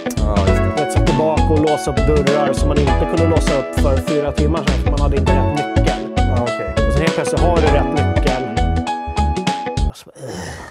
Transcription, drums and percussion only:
0.17 kick medium
0.17 closed hi-hat medium
0.17 tambourine medium
0.37 snare medium
0.37 closed hi-hat medium
0.47 kick loud
0.47 closed hi-hat medium
0.47 tambourine medium
0.77 closed hi-hat medium
0.96 kick loud
0.96 closed hi-hat medium
1.07 snare loud
1.07 clap medium
1.07 closed hi-hat medium
1.07 tambourine medium
1.37 kick loud
1.37 closed hi-hat medium
1.37 tambourine medium
1.56 closed hi-hat medium
1.67 closed hi-hat medium
1.67 tambourine medium
1.97 kick loud
1.97 closed hi-hat medium
1.97 tambourine medium
2.17 closed hi-hat medium
2.27 snare loud
2.27 clap medium
2.27 closed hi-hat medium
2.27 tambourine medium
2.57 kick medium
2.57 closed hi-hat medium
2.57 tambourine medium
2.76 snare medium
2.76 closed hi-hat medium
2.87 kick loud
2.87 closed hi-hat medium
2.87 tambourine medium
3.17 closed hi-hat medium
3.36 kick loud
3.36 closed hi-hat medium
3.47 snare loud
3.47 clap medium
3.47 closed hi-hat medium
3.47 tambourine medium
3.77 kick loud
3.77 open hi-hat medium
3.77 tambourine medium
3.97 closed hi-hat soft
4.07 snare medium
4.07 closed hi-hat medium
4.07 tambourine medium
4.37 closed hi-hat medium
4.37 tambourine medium
4.57 closed hi-hat medium
4.67 snare loud
4.67 clap medium
4.67 closed hi-hat medium
4.67 tambourine loud
4.86 kick loud
4.97 kick medium
4.97 closed hi-hat medium
4.97 tambourine medium
5.17 closed hi-hat medium
5.27 kick loud
5.27 closed hi-hat medium
5.27 tambourine medium
5.57 closed hi-hat medium
5.76 kick loud
5.76 closed hi-hat medium
5.87 snare loud
5.87 clap medium
5.87 closed hi-hat medium
5.87 tambourine medium
6.17 kick loud
6.17 closed hi-hat medium
6.17 tambourine medium
6.37 closed hi-hat soft
6.47 closed hi-hat medium
6.47 tambourine medium
6.77 kick loud
6.77 closed hi-hat medium
6.77 tambourine medium
6.97 closed hi-hat medium
7.07 snare loud
7.07 clap medium
7.07 closed hi-hat medium
7.07 tambourine loud
7.37 kick medium
7.37 closed hi-hat medium
7.37 tambourine medium
7.56 snare medium
7.56 closed hi-hat medium
7.67 kick loud
7.67 closed hi-hat medium
7.67 tambourine medium
7.97 closed hi-hat medium
8.16 kick loud
8.16 closed hi-hat medium
8.27 snare loud
8.27 clap medium
8.27 closed hi-hat medium
8.27 tambourine medium
8.57 kick loud
8.57 closed hi-hat medium
8.57 tambourine medium
8.76 closed hi-hat soft
8.87 closed hi-hat medium
8.87 tambourine medium
9.17 closed hi-hat medium
9.17 tambourine medium
9.37 closed hi-hat medium
9.47 snare loud
9.47 clap medium
9.47 closed hi-hat medium
9.47 tambourine medium
9.77 kick loud
9.77 closed hi-hat medium
9.77 tambourine medium

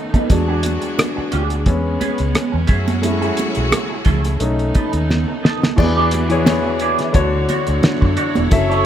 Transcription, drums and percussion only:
0.14 kick medium
0.14 closed hi-hat soft
0.14 high conga medium
0.30 kick loud
0.30 closed hi-hat medium
0.30 muted conga medium
0.63 closed hi-hat medium
0.63 muted conga soft
0.82 closed hi-hat soft
0.99 cross-stick loud
0.99 closed hi-hat medium
0.99 high conga medium
1.32 closed hi-hat medium
1.50 closed hi-hat medium
1.66 kick medium
1.66 closed hi-hat medium
2.01 closed hi-hat medium
2.01 muted conga soft
2.18 closed hi-hat medium
2.35 cross-stick loud
2.35 closed hi-hat medium
2.35 high conga medium
2.67 kick loud
2.67 closed hi-hat medium
2.88 closed hi-hat soft
2.88 high conga medium
3.03 closed hi-hat medium
3.03 muted conga medium
3.22 closed hi-hat soft
3.37 closed hi-hat medium
3.37 muted conga medium
3.55 closed hi-hat soft
3.72 cross-stick loud
3.72 closed hi-hat loud
3.72 high conga medium
4.05 kick medium
4.05 closed hi-hat medium
4.05 low conga medium
4.24 cross-stick soft
4.24 closed hi-hat medium
4.40 closed hi-hat medium
4.59 closed hi-hat soft
4.75 kick medium
4.75 closed hi-hat medium
4.75 muted conga soft
4.93 closed hi-hat medium
5.10 snare medium
5.10 high conga medium
5.45 snare medium
5.63 snare medium
5.63 high conga medium
5.78 kick loud
5.78 crash loud
5.78 muted conga medium
6.11 closed hi-hat loud
6.11 muted conga medium
6.30 closed hi-hat soft
6.46 snare loud
6.46 closed hi-hat loud
6.46 high conga medium
6.79 closed hi-hat medium
6.99 snare soft
6.99 closed hi-hat medium
7.14 kick medium
7.14 closed hi-hat medium
7.14 muted conga soft
7.49 closed hi-hat medium
7.49 muted conga medium
7.67 closed hi-hat medium
7.83 snare loud
7.83 closed hi-hat medium
7.83 high conga medium
8.02 kick medium
8.17 closed hi-hat medium
8.35 closed hi-hat soft
8.35 high conga medium
8.51 kick loud
8.51 closed hi-hat loud
8.51 muted conga medium
8.71 closed hi-hat soft

